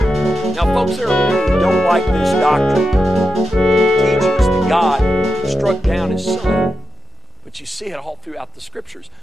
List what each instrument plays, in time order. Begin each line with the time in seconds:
0.01 tuba D2, alto saxophone F#4, flugelhorn A4, kick
0.13 snare
0.21 euphonium F#3 A3, snare
0.34 snare
0.41 euphonium F#3 A3, snare
0.52 snare
0.62 tuba F#2, flugelhorn G#4, kick
0.66 alto saxophone C#4
0.83 euphonium F#3 A3, snare
0.96 snare
1.05 tuba C#2, alto saxophone F#4, flugelhorn B4, snare
1.27 euphonium F#3 A3, flugelhorn C#5, snare
1.31 alto saxophone A4
1.47 tuba F#2, alto saxophone A4, flugelhorn C#5, kick
1.54 alto saxophone B4, flugelhorn D5
1.59 snare
1.64 alto saxophone A4, flugelhorn C#5
1.69 euphonium F#3 A3, snare
1.88 euphonium F#3 A3, flugelhorn A4, snare
1.93 alto saxophone F#4
1.98 snare
2.07 tuba F#2, alto saxophone C#4, flugelhorn G#4, kick
2.30 euphonium F#3 A3, alto saxophone F#4, snare
2.35 flugelhorn A4
2.40 snare
2.50 tuba C#2, alto saxophone C#4, snare
2.54 flugelhorn G#4
2.73 euphonium F#3 A3, alto saxophone D4, flugelhorn F#4, snare
2.93 tuba F#2, alto saxophone C#4, flugelhorn G#4, kick
3.03 snare
3.14 euphonium F#3 A3, snare
3.34 euphonium F#3 A3, snare
3.43 snare
3.53 tuba F#2, alto saxophone F#4, flugelhorn A4, kick
3.76 euphonium F#3 A3, snare
3.86 snare
3.96 tuba C#2, snare
4.17 euphonium F#3 A3, alto saxophone A4, flugelhorn C#5, snare
4.36 tuba F#2, alto saxophone F#4, flugelhorn B4, kick
4.50 snare
4.59 euphonium F#3 A3, alto saxophone F#4, flugelhorn A4, snare
4.79 euphonium F#3 A3, alto saxophone F4, flugelhorn G#4, snare
4.90 snare
4.98 tuba F#2, alto saxophone F#4, flugelhorn A4, kick
5.22 euphonium F#3 A3, snare
5.33 snare
5.43 tuba C#2, snare
5.64 euphonium F#3 A3, snare
5.84 tuba F#2, kick
5.95 snare
6.06 euphonium F#3 A3
6.25 euphonium F#3 A3, snare
6.35 snare
6.44 tuba F#1, euphonium F#3 A3, alto saxophone C#4, flugelhorn F#4, kick